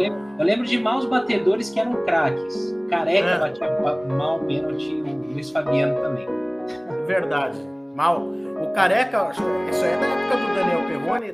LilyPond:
<<
  \new Staff \with { instrumentName = "Cello" } { \time 3/4 \key fis \major \tempo 4 = 96 r2. | r2. | r2. | r2. |
r2. | gis'2. | }
  \new Staff \with { instrumentName = "Upright piano" } { \time 3/4 \key fis \major << { cis''4 r8 ais'16 gis'16 ais'8. b'16 | cis''8 ais'4. cis''8. dis''16~ | dis''8 cis''4. r4 | dis''8 cis''8 b'8 fis'8 ais'8 gis'8~ |
gis'4 \tuplet 3/2 { r8. cis''16 dis''8 eis''4 gis''8 } | cis''8 dis''8 cis''4 gis''8. fis''16 | } \\ { <fis' gis'>4 r4 eis'4 | <gis' ais'>8 cis'4. <gis' ais'>8. ais'16~ | ais'8 ais'4. r4 | <fis' b'>4. r4 cis'8~ |
cis'4 r2 | fis'8 fis'8 fis'4 cis''8. b'16 | } >> }
  \new Staff \with { instrumentName = "Upright piano" } { \clef bass \time 3/4 \key fis \major cis,4 <fis b cis'>4 cis,4 | fis,4 <fis gis ais>2 | fis,4 <dis fis cis'>2 | b,4 <fis b dis'>2 |
cis4 <fis gis cis'>4 cis4 | <fis,, fis,>8 cis8 ais8 cis'8 ais4 | }
  \new Staff \with { instrumentName = "String section" } { \time 3/4 \key fis \major r2. | r2. | r2. | r2. |
r2. | <fis, fis gis' ais'>2. | }
  \new Staff \with { instrumentName = "Felt piano" } { \time 3/4 \key fis \major r2. | r2. | r2. | r2. |
r2. | fis8 ais8 <ais cis' gis'>8 gis'8 b16 cis'8. | }
>>